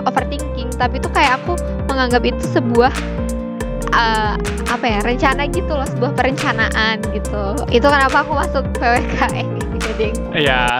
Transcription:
Already playing: harp C3 G3 C4 D4, ambient pad D#3 D4 C5, grand piano D5
0.18 808-style bass C2, harp D#3, grand piano D5, cross-stick, closed hi-hat
0.39 harp C3, grand piano C5, closed hi-hat
0.61 grand piano A#4
0.72 closed hi-hat
0.81 808-style bass C2, harp G3
0.93 grand piano A#4
1.03 808-style bass C2, harp C4, cross-stick, closed hi-hat
1.15 grand piano C5, closed hi-hat
1.24 harp D4, clap
1.46 808-style bass C2, harp C4, grand piano D5
1.58 closed hi-hat
1.67 harp G3
1.79 808-style bass C2
1.89 harp D#3, grand piano C5, cross-stick, closed hi-hat
2.11 808-style bass A#1, harp A#2, ambient pad F3 A#4, grand piano A#4, closed hi-hat
2.32 808-style bass C2, grand piano C5
2.43 808-style bass A#2, closed hi-hat
2.53 harp F3
2.65 grand piano G#4
2.75 808-style bass A#1, harp A#3, cross-stick, closed hi-hat
2.86 808-style bass A#1, grand piano A#4
2.96 harp D4, clap, closed hi-hat
3.18 808-style bass A#1, harp A#3, grand piano C5
3.29 closed hi-hat
3.39 harp F3
3.60 808-style bass F1, harp D3, grand piano C5, cross-stick, closed hi-hat
3.82 harp F2, ambient pad C4 G#4, grand piano A#4, closed hi-hat
4.04 grand piano G#4
4.15 closed hi-hat
4.25 808-style bass G#1, harp F3
4.37 grand piano G#4
4.46 808-style bass C2, harp G#3, clap, closed hi-hat
4.58 grand piano A#4, closed hi-hat
4.67 harp C4, clap, closed hi-hat
4.89 808-style bass F1, harp G#3, grand piano G#4
5.00 closed hi-hat
5.11 harp F3, grand piano G4
5.22 808-style bass F1
5.32 harp C3, grand piano F4, cross-stick, closed hi-hat
5.53 808-style bass C2, harp C3, ambient pad D#3 D4 C5, grand piano C5, closed hi-hat
5.75 grand piano D5
5.86 808-style bass C3, closed hi-hat
5.96 harp G3
6.08 grand piano A#4
6.18 808-style bass C2, harp C4, cross-stick, closed hi-hat
6.29 808-style bass C3, grand piano C5
6.39 harp D4, clap, closed hi-hat
6.60 808-style bass C2, harp C4, grand piano D5
6.72 closed hi-hat
6.82 harp G3
7.03 808-style bass C2, harp D#3, grand piano D5, cross-stick, closed hi-hat
7.24 harp C3, grand piano C5, closed hi-hat
7.46 grand piano A#4
7.58 closed hi-hat
7.67 808-style bass C2, harp G3
7.79 grand piano A#4
7.89 808-style bass C2, harp C4, cross-stick, closed hi-hat
8.00 grand piano C5, closed hi-hat
8.10 harp D4, clap
8.32 808-style bass C2, harp C4, grand piano D5
8.43 closed hi-hat
8.53 harp G3
8.65 808-style bass C2
8.75 harp D#3, grand piano C5, cross-stick, closed hi-hat
8.96 808-style bass A#1, harp A#2, ambient pad F3 A#4, grand piano A#4, closed hi-hat
9.17 808-style bass C2, grand piano C5
9.29 808-style bass A#2, closed hi-hat
9.39 harp F3
9.51 grand piano G#4
9.61 808-style bass A#1, harp A#3, cross-stick, closed hi-hat
9.72 808-style bass A#1, grand piano A#4
9.82 harp D4, clap, closed hi-hat
10.03 808-style bass A#1, harp A#3, grand piano C5
10.15 closed hi-hat
10.25 harp F3
10.46 808-style bass F1, harp D3, grand piano C5, cross-stick, closed hi-hat

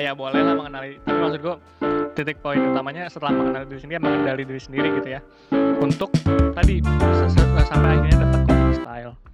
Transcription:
0.34 clean electric guitar C#4 E4 A4 C#5
1.07 clean electric guitar D4 F4 A4 D5
1.81 clean electric guitar D4 F4 A4 D5
2.55 clean electric guitar C4 E4 G4 C5
3.29 clean electric guitar C4 E4 G4 C5
4.03 clean electric guitar D4 G4 A#4 D5
4.78 clean electric guitar D4 G4 A#4 D5
5.52 clean electric guitar C#4 E4 A4 C#5
5.73 clean electric guitar C#4 E4 A4 C#5
5.90 snare
6.14 snare
6.26 clean electric guitar C#4 E4 A4 C#5, mid tom
6.39 floor tom
6.63 fingered electric bass D2, clean electric guitar D3, kick, closed hi-hat, low conga
6.84 horn section A3 D4 F4, closed hi-hat
7.00 fingered electric bass F2, clean electric guitar F3 D4 F4 A4 D5, horn section C4 E4 G4, upright piano D4 F4 A4 D5, closed hi-hat, low conga
7.37 fingered electric bass C2, clean electric guitar C3, horn section D4 F4 A4, kick, snare, closed hi-hat
7.59 kick, closed hi-hat
7.74 fingered electric bass D2, clean electric guitar D3 D4 F4 A4 D5, horn section A3 D4 F4, upright piano D4 F4 A4 D5, closed hi-hat
7.96 high conga
8.11 fingered electric bass C2, clean electric guitar C3, horn section G3 C4 E4, kick, closed hi-hat, low conga
8.33 closed hi-hat
8.49 fingered electric bass C2, clean electric guitar C3 C4 E4 G4 C5, horn section G3 C4 E4, upright piano E4 G4 C5 E5, closed hi-hat, low conga

